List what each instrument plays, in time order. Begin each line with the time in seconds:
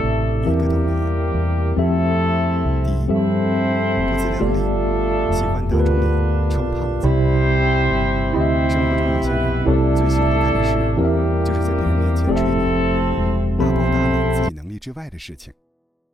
Already playing: tine electric piano C3 C4 E4 G4 A4 D5, horn section A3 D4 E4 A4
0.03 fingered electric bass A1
0.45 fingered electric bass E2, tine electric piano E3 C4 E4 G4 A#4 E5, horn section A#3 C4
0.50 horn section G3 G4
1.34 fingered electric bass E2
1.77 fingered electric bass F2, tine electric piano F3 C4 G4 A4 E5, horn section C4 E4
1.81 horn section A3 A4
2.65 fingered electric bass C2
3.08 fingered electric bass G2, tine electric piano F3 C4 G4 A4 E5, horn section E4 A4
3.14 horn section C4 C5
3.97 fingered electric bass F#1
4.40 fingered electric bass G1, tine electric piano G2 A3 F4 G4 A4 D5, horn section D4 F4
4.46 horn section A3 A4, tine electric piano B3
5.28 fingered electric bass F1
5.71 fingered electric bass D2, tine electric piano B3 F4 G4 A4 A#4, horn section D4 F4
5.75 horn section B3 B4
5.80 tine electric piano B4
6.59 fingered electric bass B1
7.03 fingered electric bass C2, tine electric piano C3 C4 E4 G4 D5 B5, horn section C4 E4 G4 C5
7.90 fingered electric bass G1
8.33 fingered electric bass D2, tine electric piano C4 E4 G4 D#5 B5, horn section C4 E4 G4 C5
8.41 tine electric piano E5
8.79 tine electric piano G5
9.22 fingered electric bass B1, horn section B3 B4, tine electric piano E5
9.65 fingered electric bass C2, tine electric piano C3 C4 E4 G4 A4 C#5, horn section A3 D4 E4 A4
9.74 tine electric piano D5
10.55 fingered electric bass A1
10.97 fingered electric bass E2, tine electric piano E3 C4 E4 G4 A#4 D5, horn section G3 A#3 C4 G4
11.05 tine electric piano E5
11.86 fingered electric bass E2
12.27 fingered electric bass F1, tine electric piano F3 C4 G4 A4 D5, horn section C4 E4
12.32 horn section A3 A4
12.36 tine electric piano E5
13.17 fingered electric bass E1
13.59 fingered electric bass B1, tine electric piano F3 C4 G4 A4 B5, horn section C4 E4 A4 C5